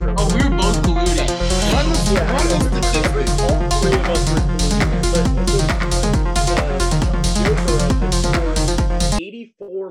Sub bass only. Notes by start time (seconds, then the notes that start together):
0.08 F1
0.18 F1
0.30 F1
0.52 F1
0.62 F1
0.74 F1
0.96 F1
1.06 F1
1.18 F1
1.40 F1
1.50 F1
1.62 F1
1.84 F1
1.94 F1
2.06 F1
2.28 F1
2.39 F1
2.50 F1
2.72 F1
2.83 F1
2.94 F1
3.16 F1
3.27 F1
3.38 F1
3.61 F1
3.71 F1
3.83 F1
4.05 F1
4.15 F1
4.27 F1
4.49 F1
4.59 F1
4.71 F1
4.93 F1
5.03 F1
5.15 F1
5.37 F1
5.47 F1
5.59 F1
5.81 F1
5.92 F1
6.03 F1
6.25 F1
6.36 F1
6.47 F1
6.69 F1
6.80 F1
6.91 F1
7.13 F1
7.24 F1
7.35 F1
7.57 F1
7.68 F1
7.80 F1
8.02 F1
8.12 F1
8.24 F1
8.46 F1
8.56 F1
8.68 F1
8.90 F1
9.00 F1
9.12 F1